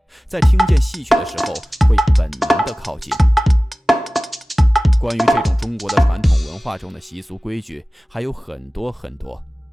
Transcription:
0.42 kick, closed hi-hat, low woodblock
0.60 closed hi-hat, low woodblock
0.69 kick
0.77 closed hi-hat
0.94 closed hi-hat
1.11 snare, closed hi-hat
1.29 closed hi-hat
1.38 snare, shaker
1.40 snare
1.43 snare, closed hi-hat
1.55 shaker
1.63 closed hi-hat
1.73 shaker
1.81 kick, closed hi-hat, low woodblock
1.98 closed hi-hat, low woodblock
2.08 kick
2.15 closed hi-hat
2.33 closed hi-hat
2.42 snare, shaker
2.50 snare, closed hi-hat
2.59 low woodblock
2.68 closed hi-hat, shaker
2.85 closed hi-hat
3.02 closed hi-hat, shaker
3.12 low woodblock, shaker
3.20 kick, closed hi-hat, low woodblock
3.37 closed hi-hat, low woodblock
3.46 kick, closed hi-hat
3.72 closed hi-hat
3.89 snare, closed hi-hat
4.06 closed hi-hat
4.16 snare, shaker
4.24 closed hi-hat
4.33 shaker
4.41 closed hi-hat
4.50 shaker
4.58 kick, closed hi-hat, low woodblock
4.76 closed hi-hat, low woodblock
4.85 kick
4.93 closed hi-hat
5.10 closed hi-hat
5.20 snare, shaker
5.28 snare, closed hi-hat
5.37 low woodblock
5.45 kick, closed hi-hat, shaker
5.62 closed hi-hat
5.80 closed hi-hat, shaker
5.89 low woodblock, shaker
5.97 kick, snare
6.24 kick, crash

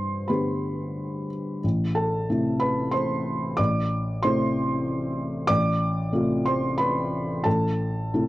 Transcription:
Already playing: G2 C5 C6
0.28 D3 B3 G4 B4 B5
1.64 A1
1.95 A4 A5
2.30 C3 A3 E4
2.60 B4 B5
2.91 C5 C6
3.57 A1 D5 D6
4.23 C3 A3 E4 C5 C6
5.47 A1 D5 D6
6.12 C3 A3 F4
6.46 C5 C6
6.78 B4 B5
7.44 A1 A4 A5
8.14 C3 A3 E4

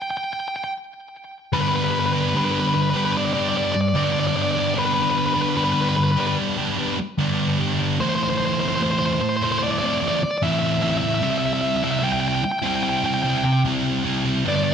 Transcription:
0.02 G5
0.11 G5
0.17 G5
0.24 G5
0.33 G5
0.40 G5
0.48 G5
0.56 G5
0.64 G5
1.52 G2 D3 G3 B3 D4 G4 B4
1.61 B4
1.68 B4
1.76 B4
1.84 B4
1.91 B4
1.99 B4
2.06 B4
2.13 G3 B3 D4 G4 B4
2.21 B4
2.29 B4
2.34 G2 D3 G3 B3 D4 G4 B4
2.45 B4
2.51 B4
2.59 B4
2.68 B4
2.74 B4, muted distorted electric guitar stroke
2.82 B4
2.90 G4 B4
2.94 G3 B3 D4 B4
3.05 B4
3.13 B4
3.17 D5
3.25 D5
3.33 G3 B3 D4 G4 D5
3.40 D5
3.49 D5
3.54 G3 B3 D4 G4 D5
3.65 D5
3.72 D5, muted distorted electric guitar stroke
3.81 D5
3.88 D5
3.94 G2 D3 G3 B3 D4 G4 D5
4.04 D5
4.11 D5
4.19 D5
4.27 D5
4.35 G3 B3 D4 G4 D5
4.42 D5
4.51 D5
4.55 G3 B3 D4 G4 D5
4.67 D5
4.74 G2 D3 G3 B3 D4 G4 D5
4.79 B4
4.85 B4
4.94 B4
5.02 B4
5.11 B4
5.18 B4
5.26 B4
5.34 G3 B3 D4 G4 B4
5.42 B4
5.49 B4
5.56 G2 D3 G3 B3 D4 G4 B4
5.64 B4
5.73 B4
5.81 B4
5.89 B4
5.96 B4, muted distorted electric guitar stroke
6.04 B4
6.12 B4
6.17 G3 B3 D4 G4 B4
6.27 B4
6.58 G3 B3 D4 G4
6.77 G3 B3 D4 G4
6.98 muted distorted electric guitar stroke
7.18 G2 D3 G3 B3 D4 G4
7.59 G3 B3 D4 G4
7.79 G3 B3 D4 G4
7.99 A2 E3 A3 C4 E4 C5
8.09 C5
8.15 C5
8.23 C5
8.30 C5
8.38 C5
8.46 C5
8.53 C5
8.60 A3 C4 E4 C5
8.68 C5
8.75 C5
8.79 A2 E3 A3 C4 E4 C5
8.91 C5
8.99 C5
9.06 C5
9.13 C5
9.20 C5, muted distorted electric guitar stroke
9.29 C5
9.37 C5
9.41 A3 C4 E4 C5
9.52 C5
9.59 C5
9.63 D5
9.71 D5
9.78 C4 E4 D5
9.83 A3 D5
9.94 D5
10.00 E3 A3 C4 E4 D5
10.08 D5
10.16 D5
10.21 D5, muted distorted electric guitar stroke
10.31 D5
10.38 D5
10.42 A2 E3 A3 C4 E4 E5
10.51 E5
10.59 E5
10.67 E5
10.75 E5
10.82 E3 A3 C4 E4 E5
10.91 E5
10.98 E4 E5
11.03 A3 C4 E5
11.14 E5
11.22 C3 G3 C4 E4 E5
11.30 E5
11.38 E5
11.46 E5
11.53 E5
11.61 E5
11.68 E5
11.77 E5
11.82 G3 C4 E4 E5
11.91 E5
11.99 C3 G3 E5
12.03 C4 E4 G5
12.12 G5
12.20 G5
12.28 G5
12.35 G5
12.43 G5, muted distorted electric guitar stroke
12.52 G5
12.59 C4 E4 G5
12.64 G3 G5
12.76 G5
12.83 G5
12.89 G5
12.98 G5
13.04 G3 C4 E4 G5
13.14 G5
13.22 C3 G3 C4 E4 G5
13.30 G5
13.38 G5
13.44 G5, muted distorted electric guitar stroke
13.53 G5
13.64 C3 G3 C4 E4
14.04 C3 G3 C4 E4
14.25 G3 C4 E4
14.44 G2 D3 G3 B3 D4
14.48 D5
14.56 D5
14.64 D5

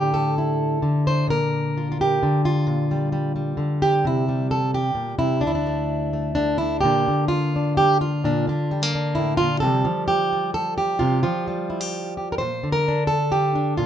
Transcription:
Already playing: A2 D3 G4 A4
0.14 A4
0.38 E4
0.82 D3
1.07 C5
1.28 A#2 A#4
1.77 F4
1.92 F4
2.01 G4
2.23 D3
2.45 F4
2.67 A#2
2.91 G3
3.12 G3
3.36 G3
3.57 D3
3.82 G4
4.05 C3 E4
4.29 G3
4.51 A4
4.74 G4
4.95 A#2
5.18 C3 E4
5.41 D2 D4
5.47 E4
5.55 D4
5.67 A3
6.13 A3
6.35 D3 D4
6.58 D4 E4
6.81 A#2 D3 G4
6.85 A#3 D4
7.08 D3
7.28 F4
7.56 D4
7.77 G4
8.01 F4
8.24 A#2 D4
8.47 D3 D4
8.71 G3
8.83 A#3
8.95 D4
9.15 A2 E4
9.37 A#2 F4
9.60 C3 F3 G3 A4
9.85 F3
10.08 G4
10.33 G3
10.54 A4
10.78 G4
10.99 C3 F4
11.23 F3 F4
11.47 G3
11.70 E4
11.81 G4
12.17 G4
12.32 A#4
12.38 A#2 C5
12.63 D3
12.72 A#4
12.88 D4
13.07 A4
13.32 G4
13.55 D4
13.77 A#2 F4

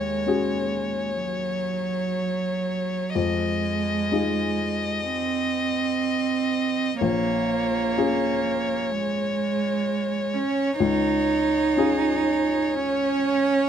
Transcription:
Already playing: D#2 G#3 C#5
0.26 C#4 F#4 G#4
1.23 F#3
3.15 F2 G#3 D#5
4.12 D#4 F4 G#4
5.10 C4
7.01 A#1 A#3 C#5
7.97 C#4 F4 G#4
8.92 G#3
10.33 C#4
10.79 C#2 D#4 C#5
11.77 C#4 F4 G#4
12.74 C#4

